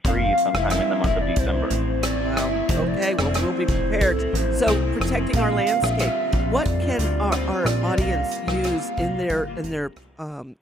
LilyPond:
<<
  \new Staff \with { instrumentName = "Soft synth lead" } { \time 4/4 \key f \major \tempo 4 = 91 f''8. e''4 d''16 c''4 d''8 e''8 | c''16 d''8. c''4 a'8 c''4 r8 | f''8. e''4 d''4~ d''16 c''8 d''8 | f''2.~ f''8 r8 | }
  \new Staff \with { instrumentName = "Clean electric guitar" } { \time 4/4 \key f \major <f a c'>8. <a c' e'>16 <f a c' e'>8 <f a c' e'>8. <a c' e'>16 <f a c' e'>8 <f a c' e'>16 <a c' e'>8 <a c' e'>16 | <f a c' e'>8. <a c' e'>16 <f a c' e'>8 <f a c' e'>8. <a c' e'>16 <f a c' e'>8 <f a c' e'>16 <a c' e'>8 <a c' e'>16 | <bes, d g c' f'>8. <g c' f'>16 <bes, d g c' f'>8 <d g c' f'>8. <g c' f'>16 <d g c' f'>8 <bes, d g c' f'>16 <g c' f'>8 <g c' f'>16 | <c g bes f'>8. <g bes f'>16 <c g bes f'>8 <c g bes f'>16 <g bes f'>8 <g bes f'>16 <c g bes f'>8 <c g bes f'>16 <g bes f'>8 <g bes f'>16 | }
  \new Staff \with { instrumentName = "Analog synth bass" } { \clef bass \time 4/4 \key f \major f,,8 r16 f,,8 r16 f,,8 c,8 a,,4 g,,8 | f,,8 r16 f,,8 r16 f,,8 c,8 a,,8 c,8 f,,8 | bes,,8 r16 bes,,8 r16 bes,,8 f,8 d,4 bes,,8 | c,8 r16 c,8 r16 c,8 g,,8 f,,8 c,8 g,,8 | }
  \new DrumStaff \with { instrumentName = "Drums" } \drummode { \time 4/4 <hh bd>8 hh16 ss16 <hh ss>8 <hh bd>8 <hh bd>8 hh8 <hh ss>8 <hh ss>8 | <hh bd>8 hh16 ss16 <hh ss>8 <hh bd>8 <hh bd>8 hh8 <hh ss>8 <hh ss>8 | <hh bd>8 hh16 ss16 <hh ss>8 <hh bd>8 <hh bd>8 hh8 <hh ss>8 <hh ss>8 | <hh bd>8 hh16 ss16 <hh ss>8 <hh bd>8 <hh bd>8 hh8 <hh ss>8 <hh ss>8 | }
>>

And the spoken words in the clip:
freeze sometime in the month of December. Wow. Okay. Well, we'll be prepared. So, protecting our landscape. What can our, our audience use in their in their um,